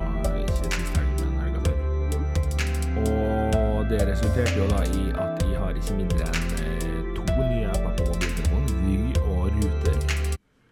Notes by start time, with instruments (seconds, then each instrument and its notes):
Already playing: 808-style bass F1, ambient pad F3 A3 D4 G4, synth texture A3 G4 E5, synth keys E4 F4, felt piano E5
0.01 synth keys F3
0.24 808-style bass F1, synth keys F3, felt piano D5, closed hi-hat
0.47 808-style bass F1, synth keys F3, felt piano C5, kick, closed hi-hat, open hi-hat
0.56 closed hi-hat
0.64 closed hi-hat
0.71 synth keys F3, clap, closed hi-hat
0.79 closed hi-hat
0.87 closed hi-hat
0.95 808-style bass C2, synth keys F3, kick, closed hi-hat
1.18 synth keys E4, closed hi-hat
1.42 synth keys F4
1.65 808-style bass D2, synth keys D3, ambient pad E3 F3 C4, synth texture C4 F5, felt piano C5, kick, closed hi-hat
1.89 synth keys D3
2.12 synth keys D3, felt piano A4, closed hi-hat
2.35 808-style bass D2, synth keys D3, felt piano C5, kick, closed hi-hat
2.43 closed hi-hat
2.51 closed hi-hat
2.58 synth keys D3, clap, closed hi-hat
2.67 closed hi-hat
2.75 closed hi-hat
2.82 synth keys D3, closed hi-hat
3.06 synth keys D4, closed hi-hat
3.17 808-style bass C2
3.29 synth keys E4
3.35 808-style bass D2
3.52 808-style bass A#1, ambient pad E3 C4 D4 A4, synth keys A#3, synth texture C4 A4 D5, felt piano E5, kick, closed hi-hat
3.77 synth keys A#3
3.99 808-style bass A#1, synth keys A#3, felt piano D5, closed hi-hat
4.23 808-style bass F2, synth keys A#3, felt piano C5, kick, open hi-hat
4.46 synth keys A#3, felt piano D5, clap, closed hi-hat
4.70 808-style bass A#1, synth keys A#3, kick, closed hi-hat
4.78 closed hi-hat
4.85 closed hi-hat
4.93 synth keys D4, closed hi-hat
5.17 synth keys E4, felt piano E5
5.40 808-style bass F1, synth keys F3, ambient pad F3 A3 G4, synth texture A3 G4 E5, felt piano C5, kick, closed hi-hat
5.64 synth keys F3
5.87 synth keys F3, felt piano A4, closed hi-hat
6.10 808-style bass F1, synth keys F3, felt piano C5, kick, closed hi-hat
6.18 closed hi-hat
6.26 closed hi-hat
6.34 synth keys F3, clap, closed hi-hat
6.42 closed hi-hat
6.49 closed hi-hat
6.57 synth keys F3, closed hi-hat
6.81 synth keys E4, closed hi-hat
7.04 synth keys F4
7.28 808-style bass F1, synth keys F3, ambient pad A4, felt piano E5, kick, closed hi-hat
7.51 synth keys F3
7.74 808-style bass F1, synth keys F3, felt piano D5, closed hi-hat
7.97 808-style bass F1, synth keys F3, felt piano C5, kick, closed hi-hat, open hi-hat
8.06 closed hi-hat
8.13 closed hi-hat
8.21 synth keys F3, clap, closed hi-hat
8.29 closed hi-hat
8.37 closed hi-hat
8.45 808-style bass C2, synth keys F3, kick, closed hi-hat
8.68 synth keys E4, closed hi-hat
8.92 synth keys F4
9.15 808-style bass D2, synth keys D3, synth texture C4 G4 F5, ambient pad C4 G4, felt piano C5, kick, closed hi-hat
9.39 synth keys D3
9.62 synth keys D3, felt piano A4, closed hi-hat
9.85 808-style bass D2, synth keys D3, felt piano C5, kick, closed hi-hat
9.93 closed hi-hat
10.01 closed hi-hat
10.08 synth keys D3, clap, closed hi-hat
10.17 closed hi-hat
10.25 closed hi-hat
10.32 synth keys D3, closed hi-hat